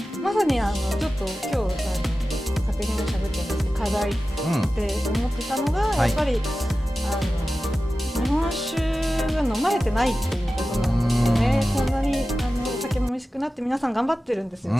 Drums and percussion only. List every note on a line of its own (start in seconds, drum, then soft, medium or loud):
0.13 high bongo medium
0.13 shaker soft
0.40 shaker medium
0.50 kick loud
0.50 closed hi-hat medium
0.50 crash loud
0.50 shaker medium
0.65 closed hi-hat soft
0.65 shaker soft
0.75 closed hi-hat medium
0.75 open hi-hat loud
0.91 closed hi-hat medium
0.91 shaker medium
1.01 kick loud
1.01 snare loud
1.01 closed hi-hat medium
1.01 shaker medium
1.17 closed hi-hat soft
1.17 shaker soft
1.27 snare medium
1.27 closed hi-hat medium
1.27 open hi-hat medium
1.43 closed hi-hat medium
1.43 shaker medium
1.53 kick loud
1.53 closed hi-hat medium
1.53 shaker medium
1.68 snare medium
1.68 shaker soft
1.79 closed hi-hat medium
1.79 open hi-hat loud
1.95 snare soft
1.95 closed hi-hat medium
1.95 shaker medium
2.04 kick loud
2.04 snare loud
2.04 closed hi-hat medium
2.04 shaker medium
2.20 snare soft
2.20 shaker soft
2.30 closed hi-hat medium
2.30 open hi-hat medium
2.46 closed hi-hat medium
2.46 shaker medium
2.56 kick loud
2.56 closed hi-hat medium
2.56 shaker medium
2.73 shaker soft
2.82 closed hi-hat medium
2.82 open hi-hat loud
2.98 snare medium
2.98 closed hi-hat medium
2.98 shaker medium
3.08 kick loud
3.08 snare loud
3.08 closed hi-hat medium
3.08 shaker medium
3.24 closed hi-hat soft
3.24 shaker soft
3.34 closed hi-hat medium
3.34 open hi-hat medium
3.50 snare soft
3.50 closed hi-hat medium
3.50 shaker medium
3.60 kick loud
3.60 closed hi-hat medium
3.60 shaker medium
3.76 shaker soft
3.86 closed hi-hat medium
3.86 open hi-hat loud
4.01 closed hi-hat medium
4.01 shaker medium
4.11 kick loud
4.11 snare loud
4.11 closed hi-hat medium
4.11 open hi-hat medium
4.11 shaker medium
4.28 shaker soft
4.37 closed hi-hat medium
4.37 open hi-hat medium
4.53 closed hi-hat medium
4.53 shaker medium
4.63 kick loud
4.63 closed hi-hat medium
4.63 closed hi-hat loud
4.63 shaker soft
4.79 closed hi-hat soft
4.79 shaker soft
4.89 closed hi-hat medium
4.89 open hi-hat loud
5.05 closed hi-hat medium
5.05 shaker medium
5.15 kick loud
5.15 snare loud
5.15 closed hi-hat medium
5.15 shaker medium
5.31 closed hi-hat soft
5.31 shaker soft
5.41 snare medium
5.41 closed hi-hat medium
5.41 open hi-hat medium
5.57 closed hi-hat medium
5.57 shaker medium
5.67 kick loud
5.67 closed hi-hat medium
5.67 shaker medium
5.83 snare soft
5.83 shaker soft
5.93 closed hi-hat medium
5.93 open hi-hat loud
6.08 snare soft
6.08 closed hi-hat medium
6.08 shaker medium
6.18 kick loud
6.18 snare loud
6.18 closed hi-hat medium
6.18 shaker medium
6.34 snare soft
6.34 shaker soft
6.44 closed hi-hat medium
6.44 open hi-hat medium
6.60 closed hi-hat medium
6.60 shaker medium
6.70 kick loud
6.70 closed hi-hat medium
6.70 shaker medium
6.86 shaker soft
6.96 closed hi-hat medium
6.96 open hi-hat loud
7.12 snare medium
7.12 closed hi-hat medium
7.12 shaker medium
7.22 kick loud
7.22 snare loud
7.22 closed hi-hat medium
7.22 shaker medium
7.37 closed hi-hat soft
7.37 shaker soft
7.48 closed hi-hat medium
7.48 open hi-hat medium
7.63 snare soft
7.63 closed hi-hat soft
7.63 shaker medium
7.74 kick loud
7.74 closed hi-hat medium
7.74 shaker medium
7.90 shaker soft
7.99 closed hi-hat medium
7.99 open hi-hat loud
8.15 closed hi-hat medium
8.15 shaker medium
8.25 kick loud
8.25 snare loud
8.25 closed hi-hat medium
8.25 open hi-hat medium
8.25 shaker medium
8.42 shaker soft
8.51 closed hi-hat medium
8.51 open hi-hat medium
8.67 closed hi-hat soft
8.67 shaker medium
8.77 kick loud
8.77 closed hi-hat medium
8.77 shaker medium
8.93 closed hi-hat soft
8.93 shaker soft
9.02 closed hi-hat medium
9.02 open hi-hat loud
9.19 closed hi-hat medium
9.19 shaker medium
9.29 kick loud
9.29 snare loud
9.29 closed hi-hat medium
9.29 shaker medium
9.45 closed hi-hat soft
9.45 shaker soft
9.55 snare medium
9.55 closed hi-hat medium
9.55 open hi-hat medium
9.70 closed hi-hat soft
9.70 shaker medium
9.81 kick loud
9.81 closed hi-hat medium
9.81 closed hi-hat loud
9.81 shaker medium
9.96 snare medium
9.96 shaker soft
10.06 closed hi-hat medium
10.06 open hi-hat loud
10.22 snare soft
10.22 closed hi-hat medium
10.22 shaker medium
10.31 kick loud
10.31 snare loud
10.31 closed hi-hat medium
10.31 shaker medium
10.48 snare soft
10.48 shaker soft
10.58 closed hi-hat medium
10.58 open hi-hat medium
10.74 closed hi-hat soft
10.74 shaker medium
10.84 kick loud
10.84 closed hi-hat medium
10.84 shaker medium
11.00 shaker soft
11.10 closed hi-hat medium
11.10 open hi-hat loud
11.26 snare medium
11.26 closed hi-hat medium
11.26 shaker medium
11.36 kick loud
11.36 snare loud
11.36 closed hi-hat medium
11.36 shaker medium
11.52 closed hi-hat soft
11.52 shaker soft
11.62 closed hi-hat medium
11.62 open hi-hat medium
11.77 snare soft
11.77 closed hi-hat medium
11.77 shaker medium
11.87 kick loud
11.87 closed hi-hat medium
11.87 closed hi-hat loud
11.87 shaker medium
12.04 shaker soft
12.13 closed hi-hat medium
12.13 open hi-hat loud
12.29 closed hi-hat medium
12.29 shaker medium
12.39 kick loud
12.39 snare loud
12.39 closed hi-hat medium
12.39 open hi-hat medium
12.39 shaker medium
12.55 shaker soft
12.65 closed hi-hat medium
12.65 open hi-hat medium
12.81 closed hi-hat medium
12.81 shaker medium
12.91 kick loud
12.91 closed hi-hat medium
12.91 shaker medium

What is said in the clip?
まさにあのちょっと今日あの勝手にもう喋っちゃいますけど課題っうんて思ってたのが、い。やっぱりあの日本酒が飲まれてないっていうことなんですよね。こんなにあのお酒も美味しくなって皆さん頑張ってるんですよ、うん。